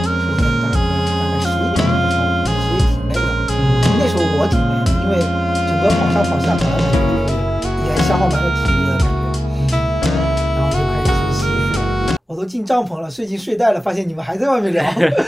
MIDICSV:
0, 0, Header, 1, 7, 480
1, 0, Start_track
1, 0, Key_signature, -5, "minor"
1, 0, Tempo, 688073
1, 1957, Time_signature, 12, 3, 24, 8
1, 8488, End_track
2, 0, Start_track
2, 0, Title_t, "Upright piano"
2, 0, Program_c, 0, 0
2, 4838, Note_on_c, 0, 64, 46
2, 4846, Note_on_c, 0, 68, 46
2, 4852, Note_on_c, 0, 70, 55
2, 7688, Note_off_c, 0, 64, 0
2, 7692, Note_off_c, 0, 68, 0
2, 7695, Note_off_c, 0, 70, 0
2, 7716, Note_on_c, 0, 66, 51
2, 7725, Note_on_c, 0, 68, 47
2, 7729, Note_on_c, 0, 70, 56
2, 8488, Note_off_c, 0, 66, 0
2, 8488, Note_off_c, 0, 68, 0
2, 8488, Note_off_c, 0, 70, 0
2, 8488, End_track
3, 0, Start_track
3, 0, Title_t, "Tenor saxophone"
3, 0, Program_c, 1, 66
3, 46, Note_on_c, 1, 70, 87
3, 280, Note_off_c, 1, 70, 0
3, 292, Note_on_c, 1, 70, 92
3, 526, Note_on_c, 1, 68, 92
3, 537, Note_off_c, 1, 70, 0
3, 1009, Note_on_c, 1, 65, 88
3, 1020, Note_off_c, 1, 68, 0
3, 1240, Note_off_c, 1, 65, 0
3, 1244, Note_on_c, 1, 65, 94
3, 1726, Note_on_c, 1, 68, 91
3, 1736, Note_off_c, 1, 65, 0
3, 2013, Note_off_c, 1, 68, 0
3, 2204, Note_on_c, 1, 70, 85
3, 2437, Note_on_c, 1, 68, 92
3, 2448, Note_off_c, 1, 70, 0
3, 2918, Note_off_c, 1, 68, 0
3, 2924, Note_on_c, 1, 68, 79
3, 3157, Note_on_c, 1, 65, 83
3, 3168, Note_off_c, 1, 68, 0
3, 3387, Note_off_c, 1, 65, 0
3, 3391, Note_on_c, 1, 65, 88
3, 4608, Note_on_c, 1, 61, 82
3, 4619, Note_off_c, 1, 65, 0
3, 5086, Note_on_c, 1, 64, 70
3, 5097, Note_off_c, 1, 61, 0
3, 5333, Note_on_c, 1, 66, 80
3, 5344, Note_off_c, 1, 64, 0
3, 5565, Note_off_c, 1, 66, 0
3, 5569, Note_on_c, 1, 66, 85
3, 5817, Note_on_c, 1, 70, 84
3, 5827, Note_off_c, 1, 66, 0
3, 6047, Note_off_c, 1, 70, 0
3, 6055, Note_on_c, 1, 70, 84
3, 6297, Note_on_c, 1, 66, 73
3, 6308, Note_off_c, 1, 70, 0
3, 6527, Note_off_c, 1, 66, 0
3, 6785, Note_on_c, 1, 64, 83
3, 6995, Note_off_c, 1, 64, 0
3, 7028, Note_on_c, 1, 64, 90
3, 7490, Note_on_c, 1, 66, 89
3, 7501, Note_off_c, 1, 64, 0
3, 7723, Note_off_c, 1, 66, 0
3, 7728, Note_on_c, 1, 66, 98
3, 7969, Note_on_c, 1, 70, 89
3, 7980, Note_off_c, 1, 66, 0
3, 8209, Note_on_c, 1, 66, 103
3, 8219, Note_off_c, 1, 70, 0
3, 8488, Note_off_c, 1, 66, 0
3, 8488, End_track
4, 0, Start_track
4, 0, Title_t, "Tonewheel organ"
4, 0, Program_c, 2, 16
4, 0, Note_on_c, 2, 56, 66
4, 0, Note_on_c, 2, 61, 63
4, 0, Note_on_c, 2, 72, 66
4, 1931, Note_off_c, 2, 56, 0
4, 1931, Note_off_c, 2, 72, 0
4, 1934, Note_off_c, 2, 61, 0
4, 1948, Note_on_c, 2, 56, 62
4, 1951, Note_on_c, 2, 61, 65
4, 1952, Note_on_c, 2, 72, 61
4, 4806, Note_off_c, 2, 56, 0
4, 4807, Note_off_c, 2, 61, 0
4, 4808, Note_off_c, 2, 72, 0
4, 4830, Note_on_c, 2, 64, 65
4, 4831, Note_on_c, 2, 68, 59
4, 4835, Note_on_c, 2, 58, 62
4, 7684, Note_off_c, 2, 64, 0
4, 7684, Note_off_c, 2, 68, 0
4, 7686, Note_off_c, 2, 58, 0
4, 7704, Note_on_c, 2, 52, 68
4, 7706, Note_on_c, 2, 56, 64
4, 7707, Note_on_c, 2, 58, 62
4, 8488, Note_off_c, 2, 52, 0
4, 8488, Note_off_c, 2, 56, 0
4, 8488, Note_off_c, 2, 58, 0
4, 8488, End_track
5, 0, Start_track
5, 0, Title_t, "Clean electric guitar"
5, 0, Program_c, 3, 27
5, 1224, Note_on_c, 3, 61, 62
5, 1229, Note_on_c, 3, 46, 55
5, 1230, Note_on_c, 3, 56, 57
5, 1232, Note_on_c, 3, 53, 57
5, 1374, Note_off_c, 3, 61, 0
5, 1377, Note_off_c, 3, 46, 0
5, 1377, Note_off_c, 3, 56, 0
5, 1378, Note_off_c, 3, 53, 0
5, 2669, Note_on_c, 3, 61, 57
5, 2670, Note_on_c, 3, 56, 54
5, 2672, Note_on_c, 3, 53, 47
5, 2679, Note_on_c, 3, 46, 47
5, 2817, Note_off_c, 3, 61, 0
5, 2818, Note_off_c, 3, 56, 0
5, 2819, Note_off_c, 3, 53, 0
5, 2822, Note_off_c, 3, 46, 0
5, 4114, Note_on_c, 3, 61, 70
5, 4119, Note_on_c, 3, 53, 65
5, 4120, Note_on_c, 3, 56, 68
5, 4126, Note_on_c, 3, 46, 61
5, 4260, Note_off_c, 3, 61, 0
5, 4262, Note_off_c, 3, 53, 0
5, 4263, Note_off_c, 3, 56, 0
5, 4266, Note_off_c, 3, 46, 0
5, 4839, Note_on_c, 3, 42, 59
5, 4842, Note_on_c, 3, 52, 66
5, 4847, Note_on_c, 3, 58, 71
5, 4849, Note_on_c, 3, 61, 73
5, 4982, Note_off_c, 3, 42, 0
5, 4984, Note_off_c, 3, 52, 0
5, 4987, Note_off_c, 3, 58, 0
5, 4988, Note_off_c, 3, 61, 0
5, 5555, Note_on_c, 3, 58, 54
5, 5557, Note_on_c, 3, 61, 64
5, 5559, Note_on_c, 3, 52, 50
5, 5567, Note_on_c, 3, 42, 52
5, 5701, Note_off_c, 3, 58, 0
5, 5701, Note_off_c, 3, 61, 0
5, 5702, Note_off_c, 3, 52, 0
5, 5706, Note_off_c, 3, 42, 0
5, 6989, Note_on_c, 3, 61, 64
5, 6993, Note_on_c, 3, 52, 57
5, 6994, Note_on_c, 3, 58, 58
5, 6999, Note_on_c, 3, 42, 53
5, 7137, Note_off_c, 3, 61, 0
5, 7138, Note_off_c, 3, 52, 0
5, 7139, Note_off_c, 3, 58, 0
5, 7141, Note_off_c, 3, 42, 0
5, 8427, Note_on_c, 3, 61, 59
5, 8435, Note_on_c, 3, 58, 57
5, 8436, Note_on_c, 3, 52, 51
5, 8440, Note_on_c, 3, 42, 49
5, 8488, Note_off_c, 3, 42, 0
5, 8488, Note_off_c, 3, 52, 0
5, 8488, Note_off_c, 3, 58, 0
5, 8488, Note_off_c, 3, 61, 0
5, 8488, End_track
6, 0, Start_track
6, 0, Title_t, "Fingered electric bass"
6, 0, Program_c, 4, 33
6, 0, Note_on_c, 4, 41, 83
6, 243, Note_off_c, 4, 41, 0
6, 270, Note_on_c, 4, 46, 97
6, 493, Note_off_c, 4, 46, 0
6, 509, Note_on_c, 4, 41, 85
6, 1205, Note_off_c, 4, 41, 0
6, 1228, Note_on_c, 4, 41, 94
6, 1685, Note_off_c, 4, 41, 0
6, 1710, Note_on_c, 4, 34, 80
6, 1934, Note_off_c, 4, 34, 0
6, 1953, Note_on_c, 4, 34, 103
6, 2408, Note_off_c, 4, 34, 0
6, 2434, Note_on_c, 4, 34, 82
6, 2656, Note_off_c, 4, 34, 0
6, 2674, Note_on_c, 4, 41, 87
6, 3128, Note_off_c, 4, 41, 0
6, 3156, Note_on_c, 4, 46, 89
6, 3377, Note_off_c, 4, 46, 0
6, 3394, Note_on_c, 4, 41, 85
6, 4088, Note_off_c, 4, 41, 0
6, 4115, Note_on_c, 4, 41, 94
6, 4569, Note_off_c, 4, 41, 0
6, 4599, Note_on_c, 4, 34, 77
6, 4819, Note_off_c, 4, 34, 0
6, 4836, Note_on_c, 4, 30, 109
6, 5289, Note_off_c, 4, 30, 0
6, 5325, Note_on_c, 4, 30, 74
6, 5542, Note_off_c, 4, 30, 0
6, 5564, Note_on_c, 4, 37, 85
6, 6012, Note_off_c, 4, 37, 0
6, 6035, Note_on_c, 4, 42, 88
6, 6257, Note_off_c, 4, 42, 0
6, 6275, Note_on_c, 4, 37, 85
6, 6968, Note_off_c, 4, 37, 0
6, 6995, Note_on_c, 4, 37, 96
6, 7448, Note_off_c, 4, 37, 0
6, 7475, Note_on_c, 4, 30, 80
6, 7696, Note_off_c, 4, 30, 0
6, 7711, Note_on_c, 4, 30, 108
6, 8165, Note_off_c, 4, 30, 0
6, 8184, Note_on_c, 4, 30, 73
6, 8410, Note_off_c, 4, 30, 0
6, 8431, Note_on_c, 4, 37, 80
6, 8488, Note_off_c, 4, 37, 0
6, 8488, End_track
7, 0, Start_track
7, 0, Title_t, "Drums"
7, 25, Note_on_c, 9, 42, 53
7, 95, Note_off_c, 9, 42, 0
7, 269, Note_on_c, 9, 36, 77
7, 269, Note_on_c, 9, 42, 53
7, 339, Note_off_c, 9, 36, 0
7, 339, Note_off_c, 9, 42, 0
7, 509, Note_on_c, 9, 36, 82
7, 510, Note_on_c, 9, 42, 74
7, 579, Note_off_c, 9, 36, 0
7, 580, Note_off_c, 9, 42, 0
7, 744, Note_on_c, 9, 42, 54
7, 814, Note_off_c, 9, 42, 0
7, 988, Note_on_c, 9, 42, 52
7, 1058, Note_off_c, 9, 42, 0
7, 1229, Note_on_c, 9, 42, 70
7, 1249, Note_on_c, 9, 38, 98
7, 1299, Note_off_c, 9, 42, 0
7, 1318, Note_off_c, 9, 38, 0
7, 1470, Note_on_c, 9, 42, 54
7, 1539, Note_off_c, 9, 42, 0
7, 1712, Note_on_c, 9, 42, 59
7, 1732, Note_on_c, 9, 38, 30
7, 1782, Note_off_c, 9, 42, 0
7, 1802, Note_off_c, 9, 38, 0
7, 1950, Note_on_c, 9, 42, 81
7, 1951, Note_on_c, 9, 36, 107
7, 2020, Note_off_c, 9, 42, 0
7, 2021, Note_off_c, 9, 36, 0
7, 2191, Note_on_c, 9, 42, 57
7, 2261, Note_off_c, 9, 42, 0
7, 2430, Note_on_c, 9, 42, 63
7, 2500, Note_off_c, 9, 42, 0
7, 2670, Note_on_c, 9, 42, 87
7, 2690, Note_on_c, 9, 38, 100
7, 2740, Note_off_c, 9, 42, 0
7, 2759, Note_off_c, 9, 38, 0
7, 2911, Note_on_c, 9, 42, 59
7, 2981, Note_off_c, 9, 42, 0
7, 3153, Note_on_c, 9, 36, 72
7, 3153, Note_on_c, 9, 42, 57
7, 3222, Note_off_c, 9, 36, 0
7, 3223, Note_off_c, 9, 42, 0
7, 3392, Note_on_c, 9, 36, 78
7, 3392, Note_on_c, 9, 42, 86
7, 3462, Note_off_c, 9, 36, 0
7, 3462, Note_off_c, 9, 42, 0
7, 3634, Note_on_c, 9, 42, 58
7, 3703, Note_off_c, 9, 42, 0
7, 3873, Note_on_c, 9, 42, 58
7, 3943, Note_off_c, 9, 42, 0
7, 4115, Note_on_c, 9, 42, 80
7, 4135, Note_on_c, 9, 38, 59
7, 4185, Note_off_c, 9, 42, 0
7, 4205, Note_off_c, 9, 38, 0
7, 4257, Note_on_c, 9, 38, 54
7, 4327, Note_off_c, 9, 38, 0
7, 4355, Note_on_c, 9, 42, 51
7, 4425, Note_off_c, 9, 42, 0
7, 4492, Note_on_c, 9, 38, 62
7, 4562, Note_off_c, 9, 38, 0
7, 4594, Note_on_c, 9, 42, 53
7, 4613, Note_on_c, 9, 38, 86
7, 4663, Note_off_c, 9, 42, 0
7, 4683, Note_off_c, 9, 38, 0
7, 4736, Note_on_c, 9, 38, 77
7, 4806, Note_off_c, 9, 38, 0
7, 4835, Note_on_c, 9, 42, 76
7, 4836, Note_on_c, 9, 36, 102
7, 4905, Note_off_c, 9, 36, 0
7, 4905, Note_off_c, 9, 42, 0
7, 5076, Note_on_c, 9, 42, 57
7, 5146, Note_off_c, 9, 42, 0
7, 5317, Note_on_c, 9, 42, 57
7, 5387, Note_off_c, 9, 42, 0
7, 5557, Note_on_c, 9, 42, 73
7, 5576, Note_on_c, 9, 38, 107
7, 5626, Note_off_c, 9, 42, 0
7, 5646, Note_off_c, 9, 38, 0
7, 5794, Note_on_c, 9, 42, 59
7, 5864, Note_off_c, 9, 42, 0
7, 6035, Note_on_c, 9, 36, 72
7, 6038, Note_on_c, 9, 42, 56
7, 6105, Note_off_c, 9, 36, 0
7, 6107, Note_off_c, 9, 42, 0
7, 6275, Note_on_c, 9, 36, 80
7, 6276, Note_on_c, 9, 42, 78
7, 6345, Note_off_c, 9, 36, 0
7, 6346, Note_off_c, 9, 42, 0
7, 6515, Note_on_c, 9, 42, 59
7, 6585, Note_off_c, 9, 42, 0
7, 6756, Note_on_c, 9, 42, 59
7, 6826, Note_off_c, 9, 42, 0
7, 6996, Note_on_c, 9, 42, 83
7, 7016, Note_on_c, 9, 38, 104
7, 7066, Note_off_c, 9, 42, 0
7, 7085, Note_off_c, 9, 38, 0
7, 7235, Note_on_c, 9, 42, 63
7, 7305, Note_off_c, 9, 42, 0
7, 7474, Note_on_c, 9, 42, 59
7, 7544, Note_off_c, 9, 42, 0
7, 7711, Note_on_c, 9, 36, 102
7, 7711, Note_on_c, 9, 42, 85
7, 7781, Note_off_c, 9, 36, 0
7, 7781, Note_off_c, 9, 42, 0
7, 7948, Note_on_c, 9, 42, 57
7, 8017, Note_off_c, 9, 42, 0
7, 8188, Note_on_c, 9, 42, 61
7, 8258, Note_off_c, 9, 42, 0
7, 8425, Note_on_c, 9, 42, 77
7, 8445, Note_on_c, 9, 38, 100
7, 8488, Note_off_c, 9, 38, 0
7, 8488, Note_off_c, 9, 42, 0
7, 8488, End_track
0, 0, End_of_file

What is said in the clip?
时间大概大概十一点多的时候，其实挺累了。嗯那时候我挺累了，因为整个跑上跑下、跑来跑去，就是也消耗蛮多体力的感觉。嗯，然后就开始去洗睡了。我都进帐篷了，睡进睡袋了，发现你们还在外面聊。